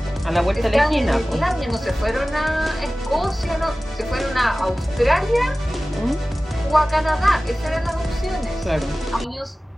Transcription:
Already playing: G1 G3 D4 F#4 B4 E5, downlifter
0.07 D4 D5
0.16 kick, closed hi-hat
0.20 closed hi-hat
0.23 closed hi-hat
0.35 A1 A3 C#4 E4 G4 B4 C#5, kick, closed hi-hat
0.55 C#4 C#5, closed hi-hat
0.74 closed hi-hat
0.93 C#4 C#5, closed hi-hat
1.03 A1 A3 E4 G4 B4 E5
1.12 snare, closed hi-hat
1.32 closed hi-hat
1.51 B3 B4, closed hi-hat
1.61 kick
1.70 kick, closed hi-hat
1.74 closed hi-hat
1.77 C#4 C#5, closed hi-hat
1.89 D1 A3 E4 F#4 B4 D5, kick, closed hi-hat
2.00 C#4 C#5
2.09 closed hi-hat
2.28 C#4 C#5, closed hi-hat
2.47 kick, closed hi-hat
2.57 D1 A3 E4 F#4 B4 E5
2.66 snare, closed hi-hat
2.85 B3 B4, closed hi-hat
3.05 closed hi-hat
3.15 F#3 F#4
3.24 kick, closed hi-hat
3.27 closed hi-hat
3.30 closed hi-hat
3.43 E1 A3 D4 E4 F#4 B4 D5, kick, closed hi-hat
3.62 D4 D5, closed hi-hat
3.82 closed hi-hat
4.01 E4 E5, closed hi-hat
4.11 E1 A3 E4 F#4 B4 E5
4.20 snare, closed hi-hat
4.39 closed hi-hat
4.58 C#4 C#5, closed hi-hat
4.69 kick
4.78 kick, closed hi-hat
4.81 closed hi-hat
4.84 D4 D5, closed hi-hat
4.97 G1 G3 D4 F#4 B4 D5, kick, closed hi-hat
5.07 D4 D5
5.16 closed hi-hat
5.35 D4 D5, closed hi-hat
5.55 closed hi-hat
5.65 G1 G3 D4 F#4 B4 E5
5.74 snare, closed hi-hat
5.93 D4 D5, closed hi-hat
6.12 closed hi-hat
6.23 D4 D5
6.32 kick, closed hi-hat
6.35 closed hi-hat
6.38 closed hi-hat
6.51 A1 A3 E4 G4 B4 C#5 E5, kick, closed hi-hat
6.70 E4 E5, closed hi-hat
6.89 closed hi-hat
7.09 F#4 F#5, closed hi-hat
7.19 A1 A3 E4 G4 B4 E5
7.28 snare, closed hi-hat
7.47 closed hi-hat
7.66 C#4 C#5, closed hi-hat
7.77 kick
7.85 kick, closed hi-hat
7.89 closed hi-hat
7.92 E4 E5, closed hi-hat
8.05 D1 A3 E4 F#4 B4 D5, kick, closed hi-hat
8.15 E4 E5
8.24 closed hi-hat
8.43 E4 E5, closed hi-hat
8.62 kick, closed hi-hat
8.73 D1 A3 E4 F#4 B4 E5
8.82 snare, closed hi-hat, swell
8.94 snare
9.01 B3 B4, closed hi-hat
9.07 snare
9.20 snare, closed hi-hat

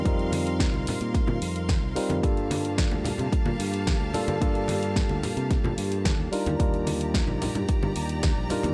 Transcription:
Already playing: A#4 F5 C6
0.04 F2 G3 C4 D#4 F4 A#4, kick, closed hi-hat
0.19 closed hi-hat
0.32 open hi-hat, high conga
0.47 closed hi-hat
0.60 kick, snare, closed hi-hat
0.74 C2, high conga
0.87 muted fingered electric bass stroke, open hi-hat, low conga
1.01 A#2, closed hi-hat
1.15 kick, snare, closed hi-hat
1.27 A#2, high conga, low conga
1.42 F2, open hi-hat
1.56 closed hi-hat
1.69 kick, snare, closed hi-hat, high conga
1.83 C2
1.95 G3 C4 D#4 F4 A#4, muted fingered electric bass stroke, open hi-hat
2.10 F2, closed hi-hat, high conga
2.22 G2 G3 A#3 D4 F4 G4 A4 F5 A5, kick, closed hi-hat
2.37 closed hi-hat
2.51 open hi-hat, high conga
2.65 closed hi-hat
2.78 kick, snare, closed hi-hat
2.91 D2, high conga
3.04 open hi-hat, low conga
3.18 C3, closed hi-hat, low conga
3.33 kick, closed hi-hat
3.46 A#2, high conga
3.60 G2, open hi-hat
3.74 closed hi-hat
3.87 kick, snare, closed hi-hat, high conga
4.01 D2
4.14 G3 A#3 D4 F4 A4, muted fingered electric bass stroke, open hi-hat, low conga
4.28 G2, closed hi-hat, high conga
4.41 G2 G3 A#3 D4 F4 A4, kick, closed hi-hat
4.55 closed hi-hat
4.68 open hi-hat, high conga
4.83 closed hi-hat
4.96 kick, snare, closed hi-hat
5.09 D2, high conga
5.23 muted fingered electric bass stroke, open hi-hat, low conga
5.37 C3, closed hi-hat
5.51 kick, snare, closed hi-hat
5.64 A#2, high conga, low conga
5.78 G2, open hi-hat
5.92 closed hi-hat
6.05 kick, snare, closed hi-hat, high conga
6.19 D#2
6.32 G3 D4 D#4 F4 G4 A#4 D5 A#5, muted fingered electric bass stroke, open hi-hat
6.46 D#2, closed hi-hat, high conga
6.59 D#2 G3 D4 D#4 F4 A#4, kick, closed hi-hat
6.74 closed hi-hat
6.87 open hi-hat, high conga
7.01 closed hi-hat
7.14 kick, snare, closed hi-hat
7.28 A#1, high conga
7.42 open hi-hat, low conga
7.55 G2, closed hi-hat, low conga
7.69 muted fingered electric bass stroke, kick, closed hi-hat
7.83 G2, high conga
7.96 D#2, open hi-hat
8.09 closed hi-hat
8.23 kick, snare, closed hi-hat, high conga
8.37 A#1
8.50 G3 D4 D#4 F4 A#4, muted fingered electric bass stroke, open hi-hat, low conga
8.63 D#2, closed hi-hat, high conga

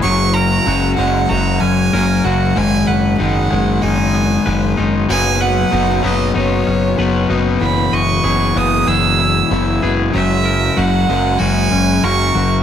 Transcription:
Already playing: G#3
0.03 F#1 F#2 C#3 F#3 C#4 F#5 C#6
0.34 A#4 A#5
0.66 F#1 F#2 C#3 F#3 F#4
0.97 F#1 F#2 C#3 F#3 G#3 F#5
1.29 F#1 F#2 C#3 F#3 F#4 A#5
1.60 F#1 C#4 G#5
1.93 F#1 F#2 C#3 F#3 A#4
2.25 F#1 F#2 C#3 F#3 F#4 F#5
2.56 F#1 G#2 D#3 G#3 B3 G#5
2.87 F#1 B4 F#5
3.18 F#1 G#2 D#3 G#3 D#4 F#5
3.51 F#1 G#2 D#3 G#3
3.82 F#1 G#2 D#3 G#3 D#4 G#5
4.14 B3
4.46 F#1 G#2 D#3 G#3 B4
4.77 F#1 G#2 D#3 G#3 D#4
5.08 F#1 B2 F#3 B3 C#4 B4 G#5
5.41 B4 F#5
5.71 F#1 B2 F#3 B3 D#4
6.03 F#1 B2 F#3 B3 D#5
6.34 F#1 B2 F#3 B3 D#4
6.38 C#5
6.67 F#1 C#4
6.98 F#1 B2 F#3 B3 B4
7.29 F#1 B2 F#3 B3 D#4
7.61 F#1 E2 B2 E3 F#3 G#3 E4 B5
7.92 F#1 D#5 C#6
8.24 F#1 E2 B2 E3 G#4
8.56 F#1 E2 B2 E3 B3 D#6
8.87 F#1 E2 B2 E3 G#4 E6
9.19 E4
9.50 F#1 E2 B2 E3
9.81 F#1 E2 B2 E3 G#4
10.12 F#1 F#2 C#3 F#3 C#4 A#4 E5 F#5
10.45 A#4
10.77 F#1 F#2 C#3 F#3 F#4 F#5
11.09 F#1 F#2 C#3 F#3 G#3
11.39 F#1 F#2 C#3 F#3 F#4 G#5
11.72 F#1 C#4
12.03 F#1 F#2 C#3 F#3 A#4 C#6
12.35 F#1 F#2 C#3 F#3 F#4

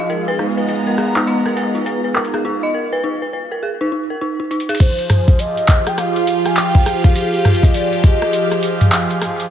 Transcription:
Already playing: D#4 F4 G#4 F5
0.09 G#3 A#4, closed hi-hat
0.27 B3 B4, closed hi-hat
0.36 D#4 A#5, cross-stick
0.57 B4, closed hi-hat
0.69 B4, closed hi-hat
0.87 A#4, closed hi-hat
0.98 G#4, cross-stick, closed hi-hat
1.16 D#4, clap, closed hi-hat
1.27 D#5, closed hi-hat
1.46 A#4, cross-stick, closed hi-hat
1.57 B4, closed hi-hat
1.75 D#4, closed hi-hat
1.86 B4, closed hi-hat
2.04 B4
2.15 A#4, clap
2.25 closed hi-hat
2.34 G#4, cross-stick, closed hi-hat
2.45 D#4
2.63 D#5
2.74 A#4
2.92 B4
3.04 D#4
3.22 B4
3.33 B4
3.52 A#4
3.63 G#4
3.81 D#4
3.92 D#4
4.10 A#4
4.21 D#4
4.40 D#4
4.51 D#4, closed hi-hat
4.60 closed hi-hat
4.69 G#4, closed hi-hat
4.75 closed hi-hat
4.80 F3 C5, kick, closed hi-hat, crash
4.99 G#4, closed hi-hat
5.05 F4
5.10 cross-stick, closed hi-hat, mid tom, cabasa
5.28 kick, closed hi-hat
5.34 G4
5.39 D#5, closed hi-hat
5.57 closed hi-hat
5.68 kick, clap, closed hi-hat
5.87 G5, cross-stick, closed hi-hat
5.98 F5, cross-stick, closed hi-hat
6.16 closed hi-hat
6.20 F5
6.27 closed hi-hat
6.45 G#5, cross-stick, closed hi-hat
6.57 G5, clap, closed hi-hat
6.75 kick, closed hi-hat
6.78 closed hi-hat
6.81 closed hi-hat
6.83 cross-stick, closed hi-hat
6.86 closed hi-hat
6.91 closed hi-hat
6.95 closed hi-hat
7.00 closed hi-hat
7.04 F5, kick, closed hi-hat
7.16 closed hi-hat
7.34 closed hi-hat
7.45 cross-stick, closed hi-hat, mid tom
7.55 closed hi-hat
7.63 D#5, kick, closed hi-hat
7.74 D5, closed hi-hat
7.93 closed hi-hat
8.04 D#5, kick, closed hi-hat
8.22 cross-stick
8.33 closed hi-hat
8.52 cross-stick, closed hi-hat, cabasa
8.63 closed hi-hat
8.81 closed hi-hat, mid tom
8.92 clap, closed hi-hat
9.10 closed hi-hat, cabasa
9.22 cross-stick, closed hi-hat
9.40 closed hi-hat

